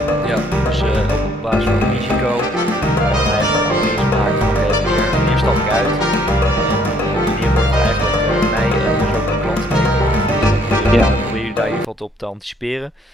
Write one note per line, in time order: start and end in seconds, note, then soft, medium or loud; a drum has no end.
0.00 0.46 G1 medium
0.08 0.20 D3 medium
0.08 0.20 D4 medium
0.08 0.21 D5 medium
0.08 cowbell loud
0.08 high conga soft
0.08 long guiro medium
0.08 claves medium
0.23 0.47 F3 medium
0.23 0.47 F4 medium
0.23 0.47 G4 medium
0.23 high conga soft
0.37 cowbell medium
0.37 high conga loud
0.37 short guiro medium
0.51 0.92 C2 loud
0.51 0.64 G3 medium
0.51 0.64 G4 medium
0.51 0.64 A#4 medium
0.51 cowbell medium
0.51 high conga soft
0.51 low conga medium
0.51 short guiro medium
0.51 claves medium
0.66 0.78 D#3 medium
0.66 0.78 D#4 medium
0.66 0.78 D#5 medium
0.66 cowbell loud
0.66 high conga soft
0.66 low conga medium
0.66 long guiro medium
0.80 1.04 G3 medium
0.80 1.04 G4 medium
0.80 1.04 A#4 medium
0.80 high conga soft
0.94 1.21 G1 medium
0.94 cowbell medium
0.94 high conga medium
0.94 short guiro medium
1.09 1.21 D3 medium
1.09 1.21 D4 medium
1.09 1.21 D5 medium
1.09 cowbell medium
1.09 short guiro medium
1.09 claves medium
1.52 1.63 G1 loud
1.52 1.61 D4 loud
1.52 1.61 F4 loud
1.52 1.61 G4 medium
1.52 cowbell medium
1.52 high conga loud
1.52 long guiro loud
1.52 claves medium
1.66 1.77 G1 loud
1.66 1.76 D4 loud
1.66 1.76 F4 loud
1.66 1.76 G4 loud
1.66 cowbell loud
1.66 high conga loud
1.66 long guiro loud
1.66 claves medium
1.81 1.92 C2 loud
1.81 1.91 C4 loud
1.81 1.91 D#4 medium
1.81 1.91 G4 medium
1.81 cowbell loud
1.81 high conga loud
1.81 long guiro loud
1.81 claves loud
2.10 2.21 C2 medium
2.10 2.19 C4 loud
2.10 2.19 D#4 loud
2.10 2.19 G4 loud
2.10 cowbell medium
2.10 high conga loud
2.10 long guiro loud
2.10 claves medium
2.39 2.47 D4 medium
2.39 2.47 G4 loud
2.39 cowbell loud
2.39 high conga soft
2.39 long guiro medium
2.39 claves medium
2.53 2.77 F3 medium
2.53 2.77 F4 medium
2.53 2.62 F4 medium
2.53 2.77 G4 medium
2.53 2.62 A4 loud
2.53 high conga soft
2.68 2.83 D4 medium
2.68 2.82 G4 loud
2.68 cowbell medium
2.68 high conga loud
2.68 short guiro medium
2.82 3.23 C2 loud
2.82 3.06 D#3 medium
2.82 3.06 D#4 medium
2.82 2.98 G4 medium
2.82 2.98 A#4 medium
2.82 3.06 D#5 medium
2.82 cowbell medium
2.82 high conga soft
2.82 low conga medium
2.82 short guiro medium
2.82 claves medium
2.97 3.12 D5 medium
2.97 3.12 F5 loud
2.97 cowbell loud
2.97 high conga soft
2.97 low conga medium
2.97 long guiro medium
3.11 3.35 G3 medium
3.11 3.35 G4 medium
3.11 3.35 A#4 medium
3.11 3.39 C5 medium
3.11 3.39 D#5 loud
3.11 high conga soft
3.25 3.92 G1 medium
3.25 cowbell medium
3.25 high conga loud
3.25 short guiro medium
3.40 3.52 D3 medium
3.40 3.52 D4 medium
3.40 3.68 A#4 loud
3.40 3.52 D5 medium
3.40 3.68 D5 loud
3.40 cowbell medium
3.40 high conga medium
3.40 short guiro medium
3.40 claves medium
3.54 3.66 D3 medium
3.54 3.66 D4 medium
3.54 3.66 D5 medium
3.54 cowbell loud
3.68 3.93 F3 medium
3.68 3.93 F4 medium
3.68 3.93 G4 medium
3.68 3.99 A4 medium
3.68 3.99 C5 loud
3.68 high conga soft
3.83 cowbell medium
3.83 high conga loud
3.83 short guiro medium
3.83 claves medium
3.97 4.24 C2 loud
3.97 4.21 G3 medium
3.97 4.21 G4 medium
3.97 4.12 G4 medium
3.97 4.21 A#4 medium
3.97 4.12 A#4 medium
3.97 cowbell medium
3.97 high conga soft
3.97 short guiro medium
4.12 4.56 D#4 medium
4.12 4.56 G4 loud
4.12 cowbell loud
4.12 high conga soft
4.12 long guiro medium
4.12 claves medium
4.26 4.40 A1 medium
4.26 4.38 D#3 medium
4.26 4.38 D#4 loud
4.26 4.38 D#5 loud
4.26 high conga soft
4.40 5.07 G1 loud
4.40 4.53 G3 medium
4.40 4.53 G4 medium
4.40 4.53 A#4 medium
4.40 cowbell medium
4.40 high conga medium
4.40 short guiro medium
4.55 4.79 D3 loud
4.55 4.79 D4 medium
4.55 4.79 D5 medium
4.55 cowbell medium
4.55 short guiro medium
4.70 4.78 A#4 medium
4.70 4.78 D5 loud
4.70 cowbell loud
4.70 high conga soft
4.70 claves medium
4.84 5.08 F3 medium
4.84 5.08 F4 medium
4.84 5.08 G4 medium
4.84 5.12 A4 medium
4.84 5.12 C5 loud
4.84 high conga soft
4.98 cowbell medium
4.98 high conga loud
4.98 short guiro medium
5.12 5.53 C2 loud
5.12 5.37 D#3 medium
5.12 5.37 D#4 medium
5.12 5.43 G4 medium
5.12 5.43 A#4 medium
5.12 5.37 D#5 loud
5.12 cowbell medium
5.12 high conga soft
5.12 low conga medium
5.12 short guiro medium
5.12 claves medium
5.27 cowbell loud
5.27 high conga soft
5.27 low conga medium
5.27 long guiro medium
5.41 5.65 G3 medium
5.41 5.70 F4 medium
5.41 5.66 G4 medium
5.41 5.69 A4 medium
5.41 5.66 A#4 medium
5.41 high conga soft
5.56 6.22 G1 medium
5.56 cowbell medium
5.56 high conga medium
5.56 short guiro medium
5.70 5.82 D3 medium
5.70 5.83 D4 medium
5.70 5.79 D#4 medium
5.70 5.78 G4 loud
5.70 5.83 D5 medium
5.70 cowbell medium
5.70 short guiro medium
5.70 claves medium
5.85 5.97 D3 medium
5.85 5.97 D4 medium
5.85 5.93 D4 medium
5.85 5.93 G4 medium
5.85 5.97 D5 medium
5.85 cowbell loud
5.85 high conga soft
5.85 long guiro medium
5.99 6.23 F3 medium
5.99 6.23 F4 medium
5.99 6.23 G4 medium
5.99 6.27 G4 medium
5.99 6.27 A#4 loud
5.99 high conga soft
6.13 cowbell medium
6.13 high conga loud
6.13 short guiro medium
6.13 claves medium
6.27 6.54 C2 loud
6.27 6.51 G3 medium
6.27 6.52 G4 medium
6.27 6.52 A#4 medium
6.27 6.43 D5 medium
6.27 6.43 F5 medium
6.27 cowbell medium
6.27 high conga soft
6.27 short guiro medium
6.42 6.83 A#4 medium
6.42 6.83 D5 loud
6.42 cowbell loud
6.42 high conga soft
6.42 long guiro medium
6.42 claves medium
6.56 6.69 A1 medium
6.56 6.68 D#3 medium
6.56 6.68 D#4 loud
6.56 6.69 D#5 loud
6.56 high conga soft
6.70 7.36 G1 medium
6.70 6.83 G3 medium
6.70 6.83 G4 medium
6.70 6.83 A#4 medium
6.70 cowbell medium
6.70 high conga loud
6.70 short guiro medium
6.85 7.09 D3 medium
6.85 7.09 D4 loud
6.85 7.09 D5 medium
6.85 cowbell medium
6.85 high conga medium
6.85 short guiro medium
6.99 7.14 D4 medium
6.99 7.13 G4 medium
6.99 cowbell loud
6.99 high conga soft
6.99 long guiro medium
6.99 claves medium
7.13 7.38 F3 medium
7.13 7.38 F4 medium
7.13 7.29 F4 medium
7.13 7.38 G4 medium
7.13 7.28 A4 loud
7.13 high conga soft
7.27 7.43 D4 medium
7.27 7.42 G4 medium
7.27 cowbell medium
7.27 high conga loud
7.27 short guiro medium
7.42 7.82 C2 loud
7.42 7.66 D#3 medium
7.42 7.66 D#4 loud
7.42 7.56 G4 medium
7.42 7.56 A#4 medium
7.42 7.66 D#5 medium
7.42 cowbell medium
7.42 high conga soft
7.42 low conga medium
7.42 short guiro medium
7.42 claves medium
7.56 7.71 D5 medium
7.56 7.70 F5 loud
7.56 cowbell loud
7.56 high conga soft
7.56 low conga medium
7.56 long guiro medium
7.71 7.94 G3 medium
7.71 7.95 G4 medium
7.71 7.95 A#4 medium
7.71 7.98 C5 medium
7.71 7.98 D#5 loud
7.71 high conga soft
7.85 8.51 G1 medium
7.85 cowbell medium
7.85 high conga loud
7.85 short guiro medium
7.99 8.11 D3 medium
7.99 8.11 D4 loud
7.99 8.27 A#4 medium
7.99 8.26 D5 loud
7.99 8.12 D5 medium
7.99 cowbell medium
7.99 short guiro medium
7.99 claves medium
8.14 8.26 D3 medium
8.14 8.26 D4 medium
8.14 8.26 D5 medium
8.14 cowbell loud
8.14 high conga soft
8.29 8.52 F3 medium
8.29 8.52 F4 medium
8.29 8.52 G4 medium
8.29 8.58 A4 medium
8.29 8.57 C5 loud
8.29 high conga soft
8.42 cowbell medium
8.42 high conga loud
8.42 short guiro medium
8.42 claves medium
8.56 8.83 C2 loud
8.56 8.81 G3 medium
8.56 8.81 G4 medium
8.56 8.71 G4 medium
8.56 8.71 A#4 medium
8.56 8.81 A#4 medium
8.56 cowbell medium
8.56 high conga soft
8.56 short guiro medium
8.71 9.12 D#4 medium
8.71 9.11 G4 medium
8.71 cowbell loud
8.71 high conga soft
8.71 long guiro medium
8.71 claves medium
8.85 8.98 A1 medium
8.85 8.97 D#3 loud
8.85 8.98 D#4 loud
8.85 8.98 D#5 loud
8.85 high conga soft
8.99 9.65 G1 medium
8.99 9.11 G3 medium
8.99 9.11 G4 medium
8.99 9.12 A#4 medium
8.99 cowbell medium
8.99 high conga loud
8.99 short guiro medium
9.14 9.38 D3 medium
9.14 9.38 D4 medium
9.14 9.38 D5 medium
9.14 cowbell medium
9.14 short guiro medium
9.28 9.36 A#4 medium
9.28 9.36 D5 medium
9.28 cowbell loud
9.28 high conga soft
9.28 long guiro medium
9.28 claves medium
9.43 9.66 F3 medium
9.43 9.66 F4 medium
9.43 9.66 G4 medium
9.43 high conga soft
9.57 cowbell medium
9.57 high conga loud
9.57 short guiro medium
9.71 10.11 C2 loud
9.71 9.95 D#3 medium
9.71 9.95 D#4 loud
9.71 9.99 G4 medium
9.71 9.99 A#4 medium
9.71 9.95 D#5 medium
9.71 cowbell medium
9.71 high conga soft
9.71 low conga medium
9.71 short guiro medium
9.71 claves medium
9.85 cowbell loud
9.85 high conga soft
9.85 long guiro medium
10.00 10.23 G3 medium
10.00 10.29 F4 medium
10.00 10.23 G4 medium
10.00 10.29 A4 medium
10.00 10.24 A#4 medium
10.00 high conga soft
10.13 10.40 G1 loud
10.13 cowbell medium
10.13 high conga loud
10.13 short guiro medium
10.28 10.40 D3 medium
10.28 10.40 D4 medium
10.28 10.43 D#4 medium
10.28 10.43 G4 loud
10.28 10.40 D5 medium
10.28 cowbell medium
10.28 short guiro medium
10.28 claves medium
10.42 10.53 G1 loud
10.42 10.51 D4 medium
10.42 10.51 F4 loud
10.42 10.51 G4 medium
10.42 10.50 G4 medium
10.42 10.50 A#4 medium
10.42 10.50 D5 loud
10.42 cowbell loud
10.42 high conga loud
10.42 long guiro medium
10.42 claves loud
10.71 10.81 G1 loud
10.71 10.80 D4 loud
10.71 10.80 F4 loud
10.71 10.80 G4 loud
10.71 10.79 G4 medium
10.71 10.79 A#4 loud
10.71 10.79 D5 medium
10.71 cowbell loud
10.71 high conga loud
10.71 long guiro medium
10.71 claves loud
10.85 10.96 G1 loud
10.85 10.94 D4 loud
10.85 10.94 F4 loud
10.85 10.94 G4 loud
10.85 10.94 G4 medium
10.85 10.94 A#4 medium
10.85 10.93 D5 medium
10.85 cowbell loud
10.85 high conga loud
10.85 long guiro loud
10.85 claves medium
10.99 11.10 C2 loud
10.99 11.08 C4 medium
10.99 11.08 D#4 loud
10.99 11.08 G4 loud
10.99 11.08 G4 medium
10.99 11.08 A#4 medium
10.99 11.08 C5 loud
10.99 cowbell loud
10.99 high conga loud
10.99 long guiro loud
10.99 claves loud
11.57 11.68 D3 medium
11.57 11.68 D4 medium
11.57 11.69 D5 medium
11.57 cowbell loud
11.57 high conga soft
11.57 long guiro medium
11.57 claves medium
11.71 11.85 F3 medium
11.71 11.85 F4 medium
11.71 11.85 G4 medium
11.71 high conga soft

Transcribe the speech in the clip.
Ja, dus uh, op, op basis van risico ga je dan eigenlijk een analyse maken van oké, wanneer, wanneer stap ik uit? En uh, wanneer wordt het eigenlijk uh, mij en dus ook mijn klanten te heet onder de voeten? En proberen we ja. daar, probeer je daar in ieder geval op te anticiperen.